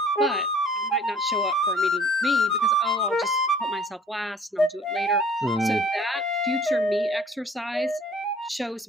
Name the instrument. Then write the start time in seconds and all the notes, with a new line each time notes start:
flute
0.06 D6
0.17 G#4
0.29 D#6
0.54 D6
0.66 C6
0.91 G#5
1.03 A#5
1.15 C6
1.52 D6
1.63 D#6
1.76 F6
1.99 G6
2.23 F6
2.49 D#6
2.60 D6
2.85 C6
2.98 D#6
3.10 A#4
3.23 C6
3.48 D6
3.60 A#5
4.58 D#5
4.83 F5
4.96 G5
5.07 G#5
5.20 A#5
5.47 C6
5.58 G5
5.99 F5
6.12 F5
6.66 D#5
7.74 D#5
8.00 F5
8.13 G5
8.24 G#5
8.36 A#5